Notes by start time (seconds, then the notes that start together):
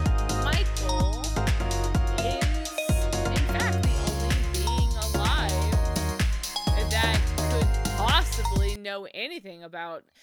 Already playing: D#4 D#5
0.06 G#1 F#4 G#4 A#4 C5 F5, kick, closed hi-hat
0.18 closed hi-hat
0.29 G#1 F#4 G#4 A#4 C5 F5, closed hi-hat, open hi-hat
0.42 closed hi-hat
0.53 kick, snare, clap, closed hi-hat
0.66 closed hi-hat
0.77 closed hi-hat, open hi-hat
0.89 A#5, closed hi-hat
1.00 kick, closed hi-hat
1.13 closed hi-hat
1.24 closed hi-hat, open hi-hat
1.36 G#1 F#4 G#4 A#4 C5 F5, snare, closed hi-hat
1.47 kick, snare, clap, closed hi-hat
1.60 F#1 F4 F#4 A#4 C#5 F5, closed hi-hat
1.71 closed hi-hat, open hi-hat
1.84 closed hi-hat
1.95 F#1 F4 F#4 A#4 C#5 F5, kick, closed hi-hat
2.07 closed hi-hat
2.18 F#1 F4 F#4 A#4 C#5 F5, open hi-hat
2.31 closed hi-hat
2.42 kick, snare, clap, closed hi-hat
2.54 closed hi-hat
2.65 closed hi-hat, open hi-hat
2.78 D#5, closed hi-hat
2.89 F#1 F4 F#4 A#4 C#5 F5, kick, closed hi-hat
3.02 snare, closed hi-hat
3.13 F#1 F4 F#4 A#4 C#5 F5, open hi-hat
3.25 F#1 F4 F#4 A#4 C#5 F5, closed hi-hat
3.36 kick, clap, closed hi-hat
3.49 F#2 F4 F#4 A#4 C#5 F5, closed hi-hat
3.60 F#2 F4 F#4 A#4 C#5 F5, snare, closed hi-hat, open hi-hat
3.73 closed hi-hat
3.83 C#2 F4 G#4 A#4 C#5 F5 C6, kick, closed hi-hat, crash, tambourine
3.96 closed hi-hat
4.07 C#2 F4 G#4 A#4 C#5 F5, closed hi-hat, open hi-hat, tambourine, high conga
4.20 closed hi-hat, tambourine
4.31 kick, snare, clap, closed hi-hat, tambourine
4.43 closed hi-hat
4.54 closed hi-hat, open hi-hat, tambourine
4.67 A#5, closed hi-hat, tambourine
4.78 kick, closed hi-hat, tambourine
4.91 closed hi-hat, tambourine
5.02 closed hi-hat, open hi-hat, tambourine
5.14 C#2 F4 G#4 A#4 C#5 F5, snare, closed hi-hat, tambourine
5.25 A#5, kick, snare, clap, closed hi-hat, tambourine
5.38 D#2 D#4 F#4 A#4 C#5 D#5, closed hi-hat
5.49 closed hi-hat, open hi-hat, tambourine
5.62 closed hi-hat, tambourine
5.72 D#2 D#4 F#4 A#4 C#5 D#5, kick, closed hi-hat, tambourine
5.85 closed hi-hat
5.96 D#2 D#4 F#4 A#4 C#5 D#5, open hi-hat, tambourine, high conga
6.09 closed hi-hat, tambourine
6.20 kick, snare, clap, closed hi-hat, tambourine
6.33 closed hi-hat
6.43 closed hi-hat, open hi-hat, tambourine
6.56 G#5, closed hi-hat, tambourine
6.67 D#2 D#4 F#4 A#4 C#5 D#5 G#5, kick, closed hi-hat, tambourine
6.80 snare, closed hi-hat, tambourine
6.91 closed hi-hat, open hi-hat, tambourine
7.03 D#2 D#4 F#4 A#4 C#5 D#5, snare, closed hi-hat, tambourine
7.14 kick, snare, clap, closed hi-hat, tambourine
7.27 closed hi-hat
7.38 D#2 D#4 F#4 A#4 C#5 D#5, closed hi-hat, open hi-hat, tambourine
7.50 snare, closed hi-hat, tambourine
7.61 G#1 F#4 G#4 A#4 C5 F5, kick, closed hi-hat, tambourine
7.74 closed hi-hat
7.85 G#1 F#4 G#4 A#4 C5 F5, closed hi-hat, open hi-hat, tambourine, high conga
7.97 closed hi-hat, tambourine
8.09 kick, snare, clap, closed hi-hat, tambourine
8.21 closed hi-hat
8.32 closed hi-hat, open hi-hat, tambourine
8.44 A#5, closed hi-hat, tambourine
8.56 kick, closed hi-hat, tambourine
8.69 closed hi-hat, tambourine